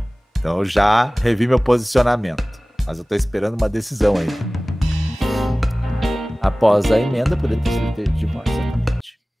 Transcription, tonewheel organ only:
5.08 5.15 D#2 medium
5.08 5.15 A#2 medium
5.23 5.34 A#3 medium
5.23 5.35 D#4 medium
5.23 5.35 G4 medium
5.49 5.55 D#2 medium
5.49 5.55 A#2 medium
5.90 5.96 D#2 medium
5.90 5.96 A#2 medium
6.04 6.16 A#3 medium
6.04 6.16 D#4 medium
6.04 6.16 G4 medium
6.29 6.36 D#2 medium
6.29 6.36 A#2 medium
6.70 6.77 A#2 medium
6.70 6.77 F3 medium
6.85 6.96 A#3 medium
6.85 6.97 D4 medium
6.85 6.97 F4 medium
7.11 7.17 A#2 medium
7.11 7.17 F3 medium
7.52 7.58 A#2 medium
7.52 7.58 F3 medium
7.66 7.78 A#3 medium
7.66 7.78 D4 medium
7.66 7.78 F4 medium
8.33 8.39 D#2 medium
8.33 8.39 A#2 medium
8.48 8.59 A#3 medium
8.48 8.59 D#4 medium
8.48 8.59 G4 medium
8.74 8.80 D#2 medium
8.74 8.80 A#2 medium

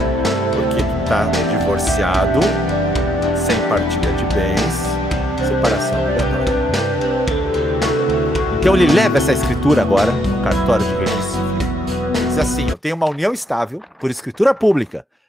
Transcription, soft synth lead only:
0.00 0.82 C5 loud
0.81 1.37 E5 loud
1.36 1.88 D5 loud
1.89 2.65 E5 loud
2.71 4.28 D5 medium
5.40 5.69 C5 loud
5.67 6.07 E5 loud
6.08 6.24 D5 loud
6.22 7.32 B4 loud
7.31 8.64 A4 loud
8.65 9.14 B3 loud
9.18 9.47 C4 medium
9.45 9.72 B3 loud
9.72 10.26 A3 loud
10.25 10.55 G3 medium
10.53 11.63 F#3 loud
11.62 12.74 B3 loud

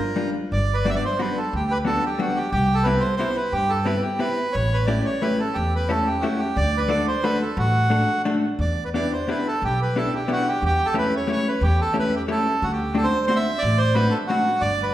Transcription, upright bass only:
0.52 0.96 G1 medium
1.53 1.96 D2 medium
2.52 2.96 C2 loud
3.53 3.97 G2 medium
4.55 4.99 A1 loud
5.56 6.00 E2 medium
6.57 7.00 D2 loud
7.57 8.01 A1 loud
8.59 9.04 E2 medium
9.62 10.06 B1 medium
10.62 11.05 E2 medium
11.61 12.05 E2 medium
12.62 13.06 D2 medium
13.63 14.06 A1 medium
14.61 14.94 G1 medium

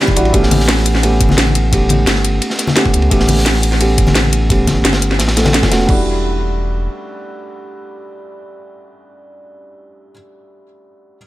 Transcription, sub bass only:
0.17 0.32 A1 loud
0.34 2.06 A1 loud
2.07 2.40 G1 medium
2.94 3.09 C#2 loud
3.11 4.83 A1 loud
4.85 5.21 G1 medium
5.19 5.65 A1 medium
5.63 5.71 E1 medium
5.71 5.87 E1 loud
5.89 6.89 E1 medium

